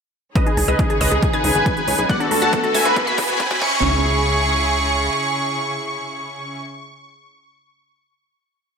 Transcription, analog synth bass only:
0.57 0.64 C#2 medium
0.68 0.75 C#2 medium
1.01 1.08 C#2 medium
1.12 1.18 C#2 medium
1.44 1.51 C#2 medium
1.55 1.62 G#1 medium
1.88 1.95 C#2 medium
1.99 2.05 B1 medium
2.31 2.38 D2 loud
2.42 2.49 D2 medium
2.75 2.81 D2 loud
2.86 2.92 D2 medium
3.18 3.25 E2 loud
3.29 3.36 E1 medium
3.62 5.10 C#2 medium

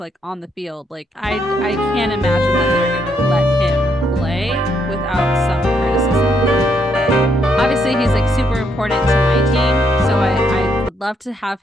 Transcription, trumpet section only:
2.55 3.16 F4 medium
2.55 3.16 G4 medium
2.55 3.16 C5 medium
2.55 3.16 D5 medium
4.49 5.11 F4 medium
4.49 5.11 G4 medium
4.49 5.11 C5 medium
4.49 5.11 D5 medium

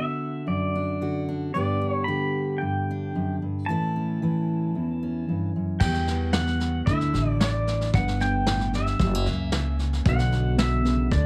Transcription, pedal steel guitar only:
0.00 0.48 E5 medium
0.48 1.23 D5 medium
1.54 1.90 D5 medium
1.90 2.03 C#5 medium
2.04 2.55 B5 medium
2.58 3.35 G5 medium
3.66 5.50 A5 medium
5.80 6.33 G5 medium
6.33 6.83 F#5 medium
6.86 7.30 E5 medium
7.30 7.40 D5 medium
7.40 7.90 D5 medium
7.95 8.19 F#5 medium
8.21 8.75 G5 medium
8.75 9.76 E5 medium
10.09 10.57 F#5 medium
10.59 11.13 E5 medium
11.12 11.26 D5 medium

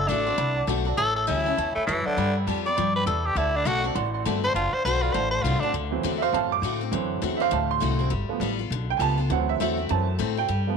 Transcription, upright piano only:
0.08 0.19 D5 medium
0.08 0.20 A5 medium
0.26 0.33 D5 medium
0.26 0.34 F#5 medium
0.26 0.34 C6 medium
0.37 0.49 D5 medium
0.37 0.49 F#5 medium
0.37 0.49 B5 loud
0.56 0.63 D5 medium
0.56 0.63 F#5 medium
0.56 0.64 A5 loud
0.67 0.79 D5 medium
0.67 0.79 F#5 medium
0.67 0.79 A5 loud
0.86 0.93 D5 medium
0.86 0.93 F#5 medium
0.86 0.93 A5 medium
0.97 1.09 C#5 loud
0.97 1.09 E5 medium
0.97 1.09 A5 loud
1.15 1.23 C#5 medium
1.15 1.23 E5 medium
1.15 1.23 A5 medium
1.28 1.39 E5 medium
1.28 1.39 A5 medium
1.46 1.53 C#5 medium
1.46 1.53 E5 medium
1.46 1.53 A5 loud
1.57 1.68 C#5 loud
1.57 1.68 E5 medium
1.57 1.68 A5 loud
1.75 1.82 C#5 medium
1.75 1.83 E5 medium
1.75 1.83 B5 medium
1.88 1.98 C#5 medium
1.88 1.98 E5 medium
1.88 1.99 A5 medium
2.06 2.13 C#5 medium
2.06 2.13 E5 medium
2.06 2.13 A5 medium
2.17 2.28 D5 loud
2.17 2.28 G5 medium
2.17 2.28 B5 loud
2.37 2.43 D5 medium
2.37 2.43 G5 medium
2.37 2.43 B5 medium
2.47 2.58 D5 medium
2.47 2.58 G5 medium
2.47 2.58 A5 medium
2.65 2.72 D5 medium
2.65 2.72 G5 medium
2.65 2.73 B5 medium
2.75 2.87 D5 loud
2.75 2.87 G5 medium
2.75 2.88 B5 loud
2.94 3.01 D5 medium
2.94 3.02 G5 medium
2.94 3.02 B5 medium
3.07 3.17 D5 medium
3.07 3.18 G5 medium
3.07 3.18 B5 medium
3.24 3.31 D5 medium
3.24 3.31 G5 medium
3.24 3.32 A5 medium
3.37 3.47 D5 loud
3.37 3.47 F#5 medium
3.37 3.48 A5 loud
3.54 3.61 D5 medium
3.54 3.61 F#5 medium
3.54 3.62 B5 medium
3.67 3.77 A5 medium
3.85 3.91 D5 medium
3.85 3.91 F#5 medium
3.85 3.92 A5 medium
3.95 4.06 D5 loud
3.95 4.06 F#5 loud
3.95 4.06 C6 loud
4.14 4.21 D5 medium
4.14 4.21 F#5 medium
4.14 4.21 C6 loud
4.25 4.36 D5 medium
4.25 4.36 F#5 medium
4.25 4.36 A5 medium
4.44 4.51 F#5 medium
4.44 4.51 A5 medium
4.55 4.66 D5 loud
4.55 4.66 F#5 loud
4.55 4.66 A5 loud
4.73 4.80 D5 medium
4.73 4.80 F#5 medium
4.73 4.80 C6 medium
4.85 4.96 F#5 medium
4.85 4.96 A5 medium
5.02 5.10 D5 medium
5.02 5.10 F#5 medium
5.02 5.10 B5 medium
5.14 5.25 D5 medium
5.14 5.25 F#5 medium
5.14 5.26 A5 loud
5.33 5.40 A5 medium
5.44 5.55 D5 medium
5.44 5.55 F#5 medium
5.44 5.55 C6 medium
5.62 5.69 D5 medium
5.62 5.70 F#5 medium
5.62 5.70 A5 medium
5.91 6.09 E3 medium
5.91 6.10 F#3 medium
5.91 6.10 C4 medium
6.18 6.20 E5 medium
6.22 6.33 C5 medium
6.22 6.32 F5 loud
6.33 6.50 E3 soft
6.33 6.50 F#3 soft
6.33 6.50 C4 medium
6.33 6.50 F5 medium
6.33 6.51 A5 medium
6.52 6.81 D6 medium
6.91 8.07 E3 medium
6.91 8.07 F#3 medium
6.91 8.08 C4 medium
7.37 7.52 C5 medium
7.37 7.39 E5 medium
7.42 7.51 F5 loud
7.53 7.69 F5 medium
7.53 7.70 A5 medium
7.71 8.00 C6 loud
8.29 8.47 F3 medium
8.29 8.48 A3 medium
8.29 8.48 B3 medium
8.90 9.01 G5 loud
8.97 9.17 F3 soft
8.97 9.17 A3 soft
8.97 9.17 B3 medium
8.97 9.00 G#5 medium
9.02 9.30 A5 loud
9.30 9.76 E3 medium
9.30 9.76 F#3 medium
9.30 9.76 C4 medium
9.30 9.49 F#5 medium
9.49 9.59 E5 medium
9.61 9.89 E5 medium
9.89 10.06 E3 medium
9.89 10.06 F#3 soft
9.89 10.06 C4 medium
9.89 10.37 A5 medium
10.38 10.77 G5 loud
10.67 10.77 F3 medium
10.67 10.77 A3 medium
10.67 10.77 B3 medium

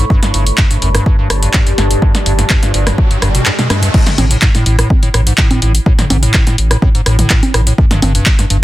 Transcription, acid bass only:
0.10 0.21 G2 loud
0.23 0.32 G2 medium
0.34 0.45 G2 medium
0.58 0.65 G2 medium
0.71 0.77 G2 medium
0.82 0.89 F#2 medium
0.95 1.04 G2 loud
1.06 1.17 G2 medium
1.19 1.28 G2 medium
1.43 1.49 G2 medium
1.54 1.61 G2 medium
1.67 1.73 F#2 medium
1.78 1.89 G2 loud
1.91 2.00 G2 medium
2.02 2.13 G2 medium
2.26 2.33 G2 medium
2.39 2.45 G2 medium
2.50 2.57 F#2 medium
2.63 2.72 G2 loud
2.74 2.85 G2 medium
2.87 2.96 G2 medium
3.11 3.17 G2 medium
3.22 3.29 G2 medium
3.35 3.44 B2 medium
3.46 3.50 G2 medium
3.59 3.68 B2 medium
3.70 3.81 G2 medium
3.83 3.89 G2 loud
3.94 4.05 A2 medium
4.18 4.25 A2 medium
4.31 4.37 A2 medium
4.42 4.49 G#2 medium
4.55 4.64 A2 loud
4.66 4.77 A2 medium
4.79 4.88 A2 medium
5.03 5.09 A2 medium
5.14 5.21 A2 medium
5.27 5.33 G#2 medium
5.38 5.49 A2 loud
5.51 5.60 A2 medium
5.62 5.73 A2 medium
5.86 5.93 A2 medium
5.98 6.05 A2 medium
6.10 6.17 G#2 medium
6.23 6.32 A2 loud
6.47 6.56 A2 medium
6.71 6.77 A2 medium
6.82 6.89 A2 medium
6.95 7.01 G#2 medium
7.06 7.17 A2 loud
7.19 7.28 A2 medium
7.30 7.41 A2 medium
7.54 7.61 A2 medium
7.67 7.73 A2 medium
7.78 7.85 F#2 medium
7.91 8.00 G2 loud
8.02 8.13 G2 medium
8.15 8.24 G2 medium
8.39 8.45 G2 medium
8.50 8.57 G2 medium

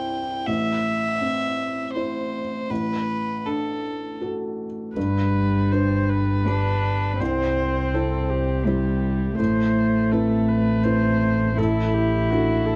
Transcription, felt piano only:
0.00 0.45 C2 soft
0.00 0.19 C4 soft
0.00 0.44 E4 soft
0.00 0.44 C5 soft
0.47 2.66 A1 soft
1.21 2.40 C4 soft
1.95 2.66 E4 soft
1.95 2.67 C5 soft
2.70 4.92 A1 soft
3.46 4.66 D4 soft
4.21 4.92 F#4 soft
4.21 4.93 A4 soft
4.97 5.69 G2 soft
5.72 6.43 D4 soft
5.72 6.43 G4 soft
5.72 6.43 B4 soft
6.46 7.16 D4 soft
6.46 7.16 G4 soft
6.46 7.17 B4 soft
7.21 7.91 C2 soft
7.94 8.62 C4 soft
7.94 8.63 E4 soft
7.94 8.63 C5 soft
8.67 9.35 C4 soft
8.67 9.35 E4 soft
8.67 9.35 C5 soft
9.39 10.10 A2 soft
10.12 10.80 C4 soft
10.12 10.80 E4 soft
10.12 10.80 B4 soft
10.85 11.54 C4 soft
10.85 11.54 E4 soft
10.85 11.54 B4 soft
11.58 12.28 A2 medium
12.31 12.76 D4 soft
12.31 12.76 F#4 soft
12.31 12.76 A4 soft

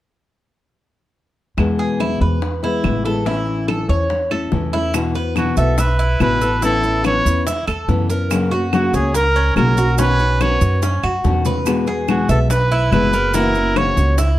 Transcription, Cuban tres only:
1.79 1.99 G#4 medium
2.00 2.20 E4 medium
2.21 2.62 B4 medium
2.64 3.04 E4 medium
3.05 3.26 A4 medium
3.27 3.67 E4 medium
3.68 3.89 A4 medium
3.89 4.30 C#5 medium
4.31 4.72 A4 medium
4.73 4.94 E4 medium
5.15 5.56 B4 medium
5.57 5.77 E5 medium
5.78 5.99 E5 medium
5.99 6.40 E4 medium
6.41 6.62 A4 medium
6.62 7.03 E4 medium
7.04 7.45 B4 medium
7.47 7.67 E4 medium
7.67 8.08 A4 medium
8.10 8.50 A#4 medium
8.51 8.92 F#4 medium
8.94 9.14 C#5 medium
9.15 9.35 A#4 medium
9.36 9.77 C#4 medium
9.78 9.98 F#4 medium
9.98 10.39 C#4 medium
10.41 10.81 B4 medium
10.83 11.03 C#4 medium
11.04 11.44 F#4 medium
11.46 11.87 B4 medium
11.87 12.28 G#4 medium
12.29 12.50 E5 medium
12.50 12.71 B4 medium
12.72 13.12 E4 medium
13.14 13.34 A#4 medium
13.34 13.75 E4 medium
13.77 14.17 C#5 medium
14.18 14.38 E4 medium

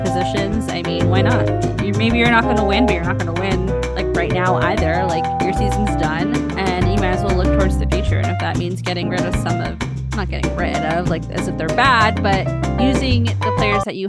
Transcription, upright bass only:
0.00 0.47 A1 medium
0.52 0.96 E2 medium
1.00 1.73 G#1 loud
1.78 2.07 G#2 loud
2.09 2.24 D2 medium
2.25 2.98 C#2 medium
3.03 3.48 G#1 medium
3.51 4.24 B1 medium
4.30 4.60 B2 medium
4.61 4.76 F#2 medium
4.77 5.51 E2 medium
5.56 6.00 B1 loud
6.03 6.77 D2 medium
6.81 7.11 G1 loud
7.12 7.27 B1 medium
7.28 8.02 C2 medium
8.07 8.51 G2 medium
8.54 9.28 A#1 medium
9.33 9.63 A#2 loud
9.65 9.80 D2 medium
9.80 10.54 C2 medium
10.58 11.03 D2 loud
11.05 11.79 A#1 medium
11.84 12.29 F2 loud
12.32 13.05 C2 medium
13.10 13.54 G2 medium
13.57 13.83 A#1 medium

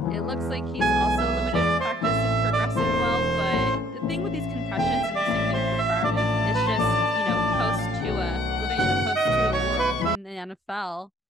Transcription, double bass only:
0.05 0.76 E2 medium
0.79 1.50 B1 medium
1.54 1.74 E2 medium
2.03 2.74 A1 medium
2.77 3.50 E1 medium
3.53 3.75 A1 medium
4.04 4.75 A1 medium
4.79 5.00 E1 medium
5.29 6.00 A1 medium
6.04 6.75 A1 medium
6.79 7.00 A1 medium
7.29 8.00 A1 medium
8.03 8.74 B1 medium
8.78 8.98 F#1 medium
9.27 9.98 B1 medium
10.02 10.15 E2 medium

